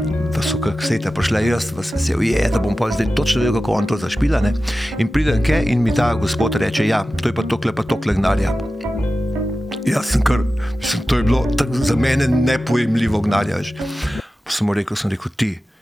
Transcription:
Already playing: D#3 D#4 F4 C#5
0.05 D#3 D#4
0.09 D#2 F4 F#4
0.13 C#5
0.46 D#4
0.83 C#4
1.19 F2, muted clean electric guitar stroke
1.42 A#3
1.93 D#2 C#4
2.18 D#3
2.29 A1 A3 E4 G4 B4
2.34 C#5
2.52 B1 E4
2.68 muted clean electric guitar stroke
2.90 F#1 E4
3.01 G#3 D#4
3.05 G#1 F#4 A#4
3.10 C5
3.41 D#4
3.79 C4
4.17 A#1, muted clean electric guitar stroke
4.41 A#3
4.91 C4, muted fingered electric bass stroke
5.14 G#1
5.26 A#1 A#2 A#3 C#4 F#4 G#4
5.31 D4 C#5
5.51 G#1 D4
5.66 muted clean electric guitar stroke
5.88 C#2 D4
5.98 D#3 D#4 F4
6.03 D#2 F#4 C#5
6.39 D#4
6.77 C#4
7.13 F2, muted clean electric guitar stroke
7.37 A#3
7.87 C#4, muted fingered electric bass stroke
8.10 C#2
8.23 A1 A3 E4 G4 B4 C#5
8.48 G1 E4
8.63 muted clean electric guitar stroke
8.84 F#1 E4
8.95 G#1 G#3 D#4 F#4
9.01 A#4 C5
9.35 D#4
9.71 C4
10.09 A#1, muted clean electric guitar stroke
10.31 A#3
10.84 C4, muted fingered electric bass stroke
11.07 G#1
11.19 A#1 A#2 A#3 D4 F#4 G#4
11.23 C5
11.29 C#5
11.44 G#1 D4
11.59 muted clean electric guitar stroke
11.81 C#2 D4
11.92 D#2 D#3 D#4 F4
11.98 F#4 C#5
12.32 D#4
12.69 C#4
13.06 F2, muted clean electric guitar stroke
13.29 A#3
13.79 C#4, muted fingered electric bass stroke
14.03 C#2
14.15 A1 A3 E4 G4

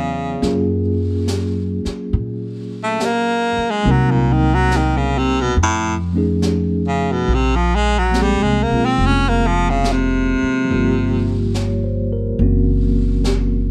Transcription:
Already playing: E2 C#3 F#3 B3 E4 G#4 D5
0.42 F#2 F#3 A#3 C#4 F4 G#4, brush sweep, snare
1.27 snare, hi-hat pedal
1.85 muted upright bass stroke, snare
2.13 A#2, brush sweep
2.84 A3
3.00 snare, hi-hat pedal
3.05 A#3
3.57 muted upright bass stroke
3.71 G#3
3.83 C2 F#3 A#3 C4 D#4, brush sweep
3.89 F#3 A#4
4.11 A#2
4.32 D#3
4.55 F#3
4.71 snare, hi-hat pedal
4.77 D#3
4.97 C#3
5.18 C3
5.41 B2
5.56 F2, brush sweep
5.63 A2
6.13 F3 A3 C#4 D#4
6.18 G#4
6.42 snare, hi-hat pedal
6.88 C#3
7.12 B2
7.28 A#1, brush sweep
7.34 C3
7.56 F3
7.76 G#3
7.99 F#3
8.09 F3 A#3
8.14 G#3 C4, snare, hi-hat pedal
8.20 G3 G#4
8.42 C2 G#3
8.63 A#3
8.70 B1 A#3 C4 F4
8.86 C4
8.98 F1, brush sweep
9.06 C#4
9.29 A#3
9.47 F3
9.70 C#3
9.84 snare, hi-hat pedal
9.92 C3
10.43 muted upright bass stroke
10.64 F3 G3
10.70 G1 A#3 F4, brush sweep
10.75 G4
11.54 C#5, snare, hi-hat pedal
11.84 C5
12.13 A#4
12.39 F#1 E3 A#3 C4 C#4 F#4, brush sweep
13.24 snare, hi-hat pedal

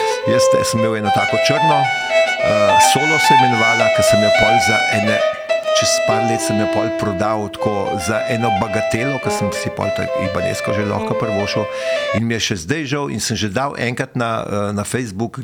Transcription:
0.10 B4
0.23 C5
0.77 C5
1.05 G5
1.20 F#5
1.31 E5
1.57 A5
1.72 G5
1.84 F#5
2.12 E5
2.27 F#5
2.41 D#5
2.69 A5
2.83 G5
2.97 F#5
3.25 A5
3.39 G5
3.52 F#5
3.80 E5
3.94 D#5
4.07 E5
4.35 F#5
4.48 G5
4.62 F#5
4.92 E5
5.05 D5
5.19 D#5
5.49 E5
5.65 D#5
5.80 E5
6.11 G4
6.40 E4
7.58 C5
7.86 G5
8.00 F5
8.14 E5
8.40 G5
8.56 F5
8.68 E5
8.98 D5
9.25 G#3
9.41 C5
9.54 D5
9.83 E5
10.10 C5
10.25 D5
10.39 E5
10.54 D5
10.67 C5
10.81 B4
10.98 A3
11.12 C5
11.25 E5
11.40 D5
11.54 C5
11.82 E5
11.96 D5
12.08 C#5

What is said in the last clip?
Jaz sem imel eno tako črno, uh, solo se imenovala, ker sem jo pol za ene. Čez par let sem jo pol prodal tako za eno bagatelo, ker sem si pol tako ibanesko že lahko prvošil. In mi je še zdaj žal, in sem že dal enkrat na, eh, na Facebook,